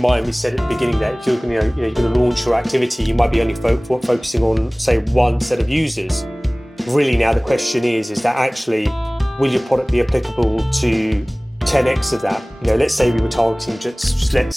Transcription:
Already playing: E3 A3 C#4 E4
0.09 kick, closed hi-hat
0.24 A1, closed hi-hat
0.57 D2 F3 A3 D4 F4 E5, kick, closed hi-hat
0.92 G4, kick, closed hi-hat
1.26 snare, closed hi-hat
1.47 muted upright bass stroke
1.61 D2, kick, closed hi-hat
1.95 A#1 A3 A#3 D4 F4 A4, closed hi-hat
2.15 kick
2.31 A1 A4, closed hi-hat
2.64 snare, closed hi-hat
2.85 closed hi-hat
3.00 E1, closed hi-hat
3.19 kick
3.33 A1 E3 A3 C#4 E4, kick, closed hi-hat
3.68 kick, closed hi-hat
4.02 snare, closed hi-hat
4.23 muted upright bass stroke
4.37 A1, kick, open hi-hat
4.57 kick
4.71 closed hi-hat
4.91 kick
5.07 C2, closed hi-hat
5.40 snare, closed hi-hat
5.60 kick, closed hi-hat
5.76 A1, closed hi-hat
6.09 F3 A3 D4 E4, kick, closed hi-hat
6.44 kick, closed hi-hat
6.78 snare, closed hi-hat
7.13 kick, open hi-hat
7.33 kick
7.46 A3 A#3 D4 F4, closed hi-hat
7.83 closed hi-hat
8.16 snare, closed hi-hat
8.37 closed hi-hat
8.52 snare, closed hi-hat
8.86 A1 E4, kick, closed hi-hat
9.20 G4, kick, closed hi-hat
9.54 snare, closed hi-hat
9.74 muted upright bass stroke
9.89 A1, kick, closed hi-hat
10.09 kick
10.23 A4, closed hi-hat
10.43 kick
10.58 C2 A4, closed hi-hat
10.92 snare, closed hi-hat
11.12 kick, closed hi-hat
11.28 A1, closed hi-hat
11.61 D2 F3 A3 D4 F4 E5, kick, closed hi-hat
11.96 G4, kick, closed hi-hat
12.30 snare, closed hi-hat
12.50 muted upright bass stroke
12.65 D2, kick, closed hi-hat
12.98 A#1 A3 A#3 D4 F4 A4, closed hi-hat
13.18 kick
13.34 A1 A4, closed hi-hat
13.68 snare, closed hi-hat
13.88 closed hi-hat
14.04 E1, snare, closed hi-hat
14.22 kick
14.37 E3 A3 C#4 E4, kick, closed hi-hat

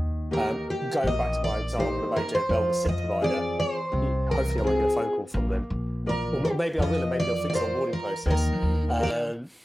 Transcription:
Already playing: D#2 D#3
0.31 A#3 D#4 G4 A#4
0.70 G4
1.03 A#1 A#3 D#5
1.44 D5
1.77 A#3 D#4 G4 C5
2.16 A#4
2.35 C5
2.49 F2 F3
2.85 F2 D#5
3.21 C4 F4 G#4 D5
3.60 C5
3.92 C2 C3
4.31 A#4
4.58 A#4
4.63 C4 F4 G#4
5.34 A#1 A#3
5.70 A#1
6.06 F4 A#4 D5
6.45 G4
6.78 F2 F3
6.83 D#5
7.20 D5
7.50 F4 A#4 D5
7.54 C5 D5
7.93 A#4
8.26 D#2 D#3
8.31 A#4
8.62 D#2
8.99 D#4 G4 A#4
9.03 D5

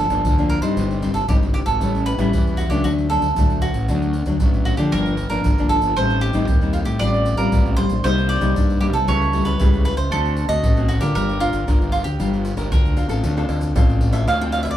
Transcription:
Already playing: G2 A4
0.10 G1 F3 A#3 D4, pandeiro, shaker, surdo
0.24 D2 D3, pandeiro, shaker, surdo
0.38 F3 A#3 D4, pandeiro, shaker
0.49 A#4, pandeiro
0.62 G2 G3 C4 D#4 C5, pandeiro, shaker, surdo
0.77 G1 C3, pandeiro, shaker, surdo
0.91 pandeiro, shaker
1.02 G3 C4 D#4, pandeiro, shaker, surdo
1.14 G1 A4, pandeiro, shaker
1.28 G1 C3 G3 C4 D#4 G4, pandeiro, shaker, surdo
1.42 pandeiro, shaker
1.54 G4, pandeiro, shaker
1.66 G#1 A4, pandeiro, shaker, surdo
1.80 A1 A2 G3 C#4 E4, pandeiro, shaker, surdo
1.95 pandeiro, shaker
2.06 B4, pandeiro, shaker
2.18 A1 G3 C#4 E4, pandeiro, shaker, surdo
2.32 E2 E3, pandeiro, shaker, surdo
2.47 pandeiro, shaker
2.57 F#4, pandeiro, shaker, surdo
2.70 C#2 F#3 A3 D4 G4, pandeiro, shaker, surdo
2.84 D2 D3 F#4, pandeiro, shaker, surdo
2.98 pandeiro, shaker
3.10 F#3 A3 D4 A4, pandeiro, shaker, surdo
3.22 D2, pandeiro, shaker
3.36 D2 A2 F#3 A3 D4, pandeiro, shaker, surdo
3.50 pandeiro, shaker
3.62 F#4, pandeiro, shaker
3.74 A1, pandeiro, shaker, surdo
3.89 D2 D3 F#3 A3 D4, pandeiro, shaker, surdo
4.02 pandeiro, shaker
4.13 pandeiro, shaker
4.26 D2 F#3 A3 D4, pandeiro, shaker, surdo
4.40 A1 A2 F#3 A3 D4, pandeiro, shaker, surdo
4.54 pandeiro, shaker
4.65 F#4, pandeiro, surdo
4.77 D3 F3 A#3 D4 G4, pandeiro, shaker, surdo
4.92 G1 G2 A#4, pandeiro, shaker, surdo
5.06 pandeiro, shaker
5.17 pandeiro, shaker, surdo
5.30 G1 F3 A#3 D4 A#4, pandeiro, shaker
5.44 G1 D3, pandeiro, shaker, surdo
5.58 F3 A#3 D4, pandeiro, shaker
5.69 A4, pandeiro, shaker
5.82 G1, pandeiro, shaker, surdo
5.96 A1 A2 G3 C4 D#4 C5, pandeiro, shaker, surdo
6.10 pandeiro, shaker
6.21 G4, pandeiro, shaker
6.33 A1 G3 C4 D#4, pandeiro, shaker, surdo
6.48 D#2 A2, pandeiro, shaker, surdo
6.61 G3 C4 D#4, pandeiro, shaker
6.73 F4, pandeiro, shaker, surdo
6.85 A2 G4, pandeiro, shaker, surdo
6.99 A1 A2 G3 C4 F4 D5, pandeiro, shaker, surdo
7.14 pandeiro, shaker
7.26 pandeiro, shaker, surdo
7.37 A1 G3 C4 F4 A#4, pandeiro, shaker
7.52 A1 A2, pandeiro, shaker, surdo
7.66 pandeiro, shaker
7.77 G3 C4 F4 C5, pandeiro, shaker
7.89 A#1, pandeiro, shaker, surdo
8.04 C2 C3 G3 A#3 D#4 C5, pandeiro, shaker, surdo
8.18 pandeiro, shaker
8.29 D5, pandeiro, shaker
8.41 C2 G3 A#3 D#4, pandeiro, shaker, surdo
8.56 G2, pandeiro, shaker, surdo
8.70 pandeiro, shaker
8.81 G3 A#3 D#4 G4, pandeiro
8.93 C3 A4, pandeiro, shaker, surdo
9.07 C#2 C#3 G3 A3 E4 C#5, pandeiro, shaker, surdo
9.22 pandeiro, shaker
9.32 G3 A3 E4, pandeiro, surdo
9.45 C#2 B4, pandeiro, shaker
9.59 C#2 C#3 G3 A3 E4, pandeiro, shaker, surdo
9.73 pandeiro, shaker
9.85 B4, pandeiro
9.97 C#2 C5, pandeiro, shaker, surdo
10.11 D2 D3 A3 C4 F#4 A4, pandeiro, shaker, surdo
10.25 pandeiro, shaker
10.37 pandeiro, shaker
10.48 D2 A3 C4 F#4 D#5, pandeiro, shaker, surdo
10.63 A1 A2, pandeiro, shaker, surdo
10.77 A3 C4 F#4, pandeiro, shaker
10.88 F#4, pandeiro, shaker, surdo
11.01 D3 D4 F4 G4 A#4, pandeiro, shaker, surdo
11.15 G1 G3 A#4, pandeiro, shaker, surdo
11.29 pandeiro, shaker
11.40 D4 F4 A#4, pandeiro, shaker, surdo
11.53 G1, pandeiro, shaker
11.67 G1 D3 D4 F4 A#4, pandeiro, shaker, surdo
11.81 pandeiro, shaker
11.92 F4, pandeiro, shaker
12.04 D2 G4, pandeiro, shaker, surdo
12.19 G1 G3 D4 F4 A#4, pandeiro, shaker, surdo
12.34 pandeiro, shaker
12.45 pandeiro, shaker
12.57 G1 D4 F4 A#4, pandeiro, shaker, surdo
12.71 D2 D3 A#4, pandeiro, shaker, surdo
12.85 pandeiro, shaker
12.96 D4 F4 A#4, pandeiro, shaker, surdo
13.09 A1 C4 F4 A4, pandeiro, shaker, surdo
13.24 D2 D3, pandeiro, shaker, surdo
13.37 C4 F4 A4, pandeiro, tamborim, shaker
13.49 D2, pandeiro, tamborim
13.61 pandeiro, shaker, surdo
13.75 A1 A2 C4 F4 A4, pandeiro, tamborim, shaker, surdo
13.89 pandeiro, shaker
14.01 pandeiro, surdo
14.12 C4 F4 A4 E5, pandeiro, tamborim, shaker, surdo
14.27 D2 D3 F5, pandeiro, tamborim, shaker, surdo
14.41 C4 F4 A4 G5, pandeiro, shaker
14.52 F5, pandeiro, tamborim, shaker
14.63 E5, pandeiro, tamborim, shaker, surdo
14.71 D5

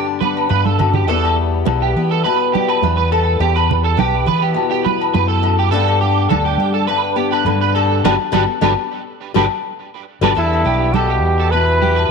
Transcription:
Already playing: G2 D3 B3 D4 G4
0.20 B3 B4, high conga
0.37 low agogo
0.49 G2 B4, high conga
0.65 A4, high conga
0.79 F#2, low conga, low agogo
0.94 G4, low conga
1.07 E2 E3 G3 B3 A4, muted conga
1.11 G4
1.25 low agogo
1.36 muted conga
1.65 B1 E3, muted clean electric guitar stroke, high conga, low agogo
1.82 G4
1.96 E3 B3
2.11 A4
2.24 B2 B4, muted conga, low agogo
2.53 G3 G4, high conga
2.69 B4, low agogo
2.82 E2 E3, high conga
2.97 B4
3.12 A4, muted conga, low agogo
3.40 E2 G4, muted conga
3.56 B4, low agogo
3.71 muted conga, low conga
3.84 A4
3.97 B1 E3 G4, high conga, low agogo
4.26 E3 B3 B4, low conga
4.42 G4
4.54 B2, muted conga, low agogo
4.71 G4
4.85 B4, high conga
5.01 low agogo
5.14 E2 F#2 B4, high conga
5.28 A4
5.43 F#2, muted conga, low agogo
5.59 G4
5.71 G2 D3 B3 D4 A4, muted conga
5.75 G4
5.88 low agogo
6.01 G4, muted conga
6.29 D2 D3 A4, high conga, low agogo
6.45 G4
6.58 G3 D4
6.74 A4
6.87 G2 B4, muted conga, low agogo
7.16 B3 G4
7.32 B4, low agogo
7.45 G2 D3, high conga
7.61 B4
7.75 G4 A4, muted conga, low agogo
8.04 G1 B2 D3 G3 D4 G4 B4, high conga, low agogo
8.32 G1 B2 D3 G3 D4 G4 B4, high conga, low agogo
8.61 G1 B2 D3 G3 D4 G4 B4, high conga, low agogo
9.34 G1 B2 D3 G3 D4 G4 B4, high conga, low agogo
10.21 G1 B2 D3 G3 D4 G4 B4, high conga, low agogo
10.35 E2 E3 G3 B3 E4 A4, muted conga
10.41 G2
10.53 low agogo
10.64 B1 G3 G4, muted conga
10.93 E3 G4 A4, high conga, low agogo
10.98 B2
11.10 G4
11.22 E2
11.39 A4
11.51 B2 B4, muted conga, low agogo
11.55 E3
11.82 G4, high conga
11.96 B4, low agogo

